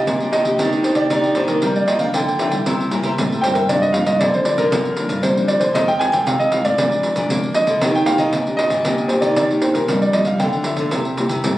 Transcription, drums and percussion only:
0.07 pandeiro
0.20 pandeiro
0.33 pandeiro
0.45 pandeiro
0.59 pandeiro
0.73 pandeiro
0.84 pandeiro
0.95 pandeiro
1.10 pandeiro
1.24 pandeiro
1.35 pandeiro
1.48 pandeiro
1.62 pandeiro
1.76 pandeiro
1.88 pandeiro
1.99 pandeiro
2.14 pandeiro
2.28 pandeiro
2.39 pandeiro
2.52 pandeiro
2.66 pandeiro
2.81 pandeiro
2.91 pandeiro
3.03 pandeiro
3.18 pandeiro
3.32 pandeiro
3.44 pandeiro
3.55 pandeiro
3.69 pandeiro
3.83 pandeiro
3.94 pandeiro
4.06 pandeiro
4.21 pandeiro
4.34 pandeiro
4.45 pandeiro
4.58 pandeiro
4.72 pandeiro
4.85 pandeiro
4.97 pandeiro
5.09 pandeiro
5.23 pandeiro
5.37 pandeiro
5.48 pandeiro
5.61 pandeiro
5.75 pandeiro
5.88 pandeiro
6.01 pandeiro
6.13 pandeiro
6.27 pandeiro
6.40 pandeiro
6.52 pandeiro
6.65 pandeiro
6.78 pandeiro
6.92 pandeiro
7.03 pandeiro
7.16 pandeiro
7.30 pandeiro
7.43 pandeiro
7.54 pandeiro
7.67 pandeiro
7.81 pandeiro
7.95 pandeiro
8.06 pandeiro
8.18 pandeiro
8.33 pandeiro
8.47 pandeiro
8.59 pandeiro
8.70 pandeiro
8.85 pandeiro
8.98 pandeiro
9.09 pandeiro
9.22 pandeiro
9.36 pandeiro
9.51 pandeiro
9.62 pandeiro
9.75 pandeiro
9.88 pandeiro
10.02 pandeiro
10.13 pandeiro
10.25 pandeiro
10.40 pandeiro
10.53 pandeiro
10.64 pandeiro
10.77 pandeiro
10.91 pandeiro
11.05 pandeiro
11.17 pandeiro
11.29 pandeiro
11.44 pandeiro

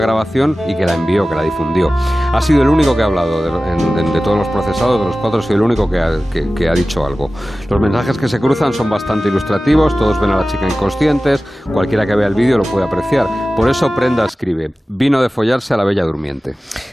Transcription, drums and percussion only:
0.87 brush sweep, snare, hi-hat pedal
1.84 brush sweep
2.82 brush sweep, snare, hi-hat pedal
3.78 brush sweep, snare
4.77 brush sweep, snare, hi-hat pedal
5.75 brush sweep, snare
6.75 brush sweep, snare, hi-hat pedal
7.74 brush sweep
8.73 brush sweep, snare, hi-hat pedal
9.72 brush sweep
10.69 brush sweep, snare, hi-hat pedal
11.34 snare
11.67 brush sweep
12.63 brush sweep, snare, hi-hat pedal
13.61 brush sweep, snare

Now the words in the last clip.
grabación y que la envió, que la difundió. Ha sido el único que ha hablado de, todos los procesados, de los cuatro, sido el único que ha, que ha dicho algo. Los mensajes que se cruzan son bastante ilustrativos, todos ven a la chica inconscientes, cualquiera que vea el vídeo lo puede apreciar. Por eso Prenda escribe, vino de follarse a la bella durmiente